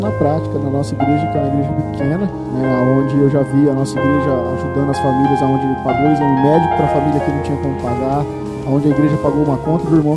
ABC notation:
X:1
M:3/4
L:1/16
Q:1/4=92
K:Ab
V:1 name="Grand piano"
c6 f2 e4 | d4 c6 z2 | [K:Bbdor] c6 a2 g4 | f g b a g f e2 d4 |
A6 c2 B2 A G |]
V:2 name="Grand piano"
A,,, A E A, E,, A E A, E,, A E A, | C,, A E A, C, A E A, C, A E A, | [K:Bbdor] F,, A F A, C, A F A, C, A F A, | B,,, B F A, F,, B F A, F,, B F A, |
C,, A E A, C, A E A, D,, F D A, |]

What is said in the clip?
na prática, na nossa igreja, que é uma igreja pequena, né, onde eu já vi a nossa igreja ajudando as famílias, onde pagou exame médico para a família que não tinha como pagar, onde a igreja pagou uma conta do irmão